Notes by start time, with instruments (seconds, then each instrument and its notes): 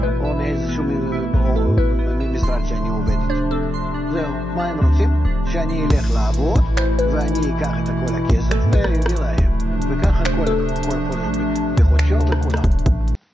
Already playing: 808-style bass A1, analog synth pad B2 E3 A3 E4, synth keys E4 E5
0.03 synth keys B3, synth pluck B4
0.25 synth keys E5
0.47 synth keys E4
0.68 synth keys B3
1.12 synth keys E4
1.33 808-style bass A1, synth keys B3
1.56 synth pluck A4
1.66 808-style bass A2
1.77 808-style bass A1, synth keys E4, synth pluck B4
1.99 synth keys B3
2.20 synth keys E5
2.42 808-style bass D1, analog synth pad C3 F3 D4, synth keys C6
3.07 808-style bass D1, synth keys C6
3.30 synth keys D4, synth pluck C5
3.51 synth keys C4, synth pluck A4
3.74 synth keys C6
3.94 synth keys D4
4.17 synth keys C4
4.27 808-style bass A1
4.60 synth keys D4
4.82 808-style bass D2, synth keys C4
5.25 808-style bass D1, synth keys D4
5.47 synth keys C4
5.69 synth keys C6
5.90 808-style bass A1, analog synth pad B2 E3 A3 E4, kick, closed hi-hat, crash
6.12 closed hi-hat
6.34 closed hi-hat
6.56 808-style bass A1, kick, closed hi-hat
6.77 synth pluck C5, finger snap, closed hi-hat
6.99 synth pluck B4, closed hi-hat
7.21 closed hi-hat
7.28 closed hi-hat
7.35 closed hi-hat
7.43 closed hi-hat
7.64 closed hi-hat
7.86 closed hi-hat
8.08 closed hi-hat
8.30 808-style bass A1, kick, closed hi-hat
8.51 synth pluck A4, finger snap, closed hi-hat
8.62 808-style bass A2
8.73 808-style bass A1, synth pluck B4, kick, closed hi-hat
8.84 cross-stick
8.95 closed hi-hat
9.02 cross-stick, closed hi-hat
9.09 closed hi-hat
9.16 closed hi-hat
9.38 808-style bass D1, analog synth pad C3 F3 D4, kick, closed hi-hat
9.60 closed hi-hat
9.82 closed hi-hat
10.03 808-style bass D1, kick, closed hi-hat
10.25 synth pluck C5, finger snap, closed hi-hat
10.47 synth pluck A4, closed hi-hat
10.69 closed hi-hat
10.76 closed hi-hat
10.83 closed hi-hat
10.90 closed hi-hat
11.12 closed hi-hat
11.23 808-style bass A1
11.34 closed hi-hat
11.55 closed hi-hat
11.77 808-style bass D2, kick, closed hi-hat
11.99 finger snap, closed hi-hat
12.21 closed hi-hat
12.32 cross-stick
12.43 closed hi-hat
12.50 cross-stick, closed hi-hat
12.57 closed hi-hat
12.64 808-style bass D1, kick, closed hi-hat
12.71 closed hi-hat
12.79 closed hi-hat
12.86 808-style bass A1, analog synth pad B2 E3 E4, kick, closed hi-hat
13.08 closed hi-hat